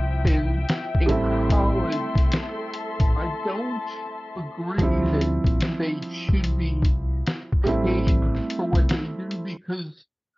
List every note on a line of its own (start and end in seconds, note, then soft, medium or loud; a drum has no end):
0.00 0.64 C2 medium
0.00 1.04 F3 medium
0.00 1.06 F3 medium
0.00 1.04 G3 medium
0.00 1.06 C4 medium
0.00 1.07 E4 medium
0.00 4.74 E5 medium
0.00 2.69 G5 medium
0.25 kick loud
0.25 closed hi-hat medium
0.69 snare loud
0.69 closed hi-hat medium
0.95 kick medium
1.06 1.81 A1 loud
1.06 4.32 G3 medium
1.06 4.33 A3 medium
1.06 4.34 C4 medium
1.06 4.75 A4 medium
1.06 4.75 C6 medium
1.06 closed hi-hat medium
1.11 4.34 E4 medium
1.50 kick loud
1.50 closed hi-hat medium
1.92 closed hi-hat medium
2.16 2.29 C2 medium
2.16 kick medium
2.16 closed hi-hat medium
2.32 snare loud
2.32 closed hi-hat medium
2.73 4.76 A5 medium
2.73 closed hi-hat medium
3.00 3.14 A1 medium
3.00 kick medium
3.00 closed hi-hat soft
4.78 5.37 D2 medium
4.78 7.62 F3 medium
4.78 7.62 G3 medium
4.78 7.63 C4 medium
4.78 kick loud
4.78 closed hi-hat medium
4.83 7.64 E4 medium
5.06 snare soft
5.21 closed hi-hat medium
5.44 5.58 A#1 medium
5.44 kick medium
5.44 closed hi-hat medium
5.61 snare loud
5.61 closed hi-hat medium
6.02 closed hi-hat medium
6.29 7.22 C2 medium
6.29 kick medium
6.44 closed hi-hat medium
6.82 kick medium
6.82 closed hi-hat medium
7.26 snare loud
7.26 closed hi-hat medium
7.52 kick medium
7.64 8.38 A1 loud
7.64 9.57 G3 medium
7.64 9.57 A3 medium
7.64 9.57 C4 medium
7.64 closed hi-hat medium
7.69 9.57 E4 medium
8.07 kick loud
8.07 closed hi-hat medium
8.35 snare soft
8.50 closed hi-hat medium
8.73 8.87 C2 medium
8.73 kick medium
8.73 closed hi-hat medium
8.89 snare loud
8.89 closed hi-hat medium
9.31 closed hi-hat medium